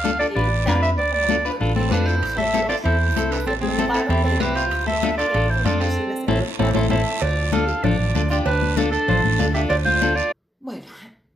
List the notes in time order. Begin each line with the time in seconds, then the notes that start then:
Already playing: D2 F5
0.04 D4 F4 A4, high conga, short guiro
0.20 D4 F4 A4 D5, short guiro
0.35 A1 D4 F4 B4 D5, high conga, long guiro
0.67 F2 D4 F4 B4, high conga, short guiro
0.82 E5, short guiro
0.98 D2 D5, high conga, long guiro
1.14 D5
1.29 D4 F4 A4, high conga, short guiro
1.45 D4 F4 B4, short guiro
1.60 A1 D4 F4 A4, high conga, long guiro
1.76 C4 A4, high conga
1.91 F2 D4 F4 A4 B4, high conga, short guiro
2.05 E4 C5, short guiro
2.23 A1, high conga, high timbale, long guiro
2.37 A4 E5, high conga
2.53 C4 E4 A4, high conga, high timbale, short guiro
2.69 C4 E4 F4 A4 D5, high timbale, short guiro
2.84 E2 C4 E4 A4 C5, high conga, high timbale, long guiro
3.16 C2 C4 E4 A4, high conga, high timbale, low timbale, short guiro
3.31 D4 B4, high timbale, short guiro
3.46 A1 C4 A4, high conga, high timbale, long guiro
3.61 C4 A4, high conga
3.78 C4 E4 A4, high conga, high timbale, short guiro
3.94 C4 E4 A4, high timbale, short guiro
4.09 E2 C4 E4 G4, high conga, high timbale, long guiro
4.25 C4 A4
4.40 C2 C4 E4 G4 B4, high conga, high timbale, low timbale, short guiro
4.55 F4 C5, high timbale, short guiro
4.71 D2, high conga, high timbale, long guiro
4.87 A4 E5, high conga
5.03 D4 F4 A4, high conga, high timbale, short guiro
5.18 D4 F4 A4 D5, high timbale, short guiro
5.34 A1 D4 F4 A4, high conga, high timbale, long guiro
5.50 E4 C5
5.65 F2 D4 F4 A4 D5, high conga, high timbale, short guiro
5.80 C4 A4, high timbale, short guiro
6.28 A1 C4 E4 A4, high conga, high timbale, long guiro
6.59 A1 C4 E4 A4, high conga, high timbale
6.74 A1 C4 E4 A4, high conga, high timbale, long guiro
6.89 A1 C4 E4 A4 E5, high conga, high timbale, long guiro
7.21 D2 F4 D5, cowbell, high conga, long guiro
7.52 D4 F4 A4 F5, cowbell, high conga, short guiro
7.68 short guiro
7.84 A1 D4 F4 A4 D5, cowbell, high conga, low conga, long guiro
7.99 A1
8.15 D2 D4 F4 A4, cowbell, high conga, short guiro
8.30 D4 F4 G4 D5, short guiro
8.46 D2 D4 B4, cowbell, high conga, long guiro
8.62 high conga
8.77 D4 F4 A4, cowbell, high conga, short guiro
8.92 D4 A4, short guiro
9.08 A1 D4 F4 C5, cowbell, high conga, low conga, long guiro
9.24 A1, high conga
9.39 D2 D4 F4 A4, cowbell, high conga, low timbale, short guiro
9.54 D4 F4 G4 A4 E5, short guiro
9.69 D2 F4 D5, cowbell, high conga, long guiro
9.85 F4 C5, high conga
10.01 D4 F4 A4, cowbell, high conga, short guiro
10.15 F4 D5, short guiro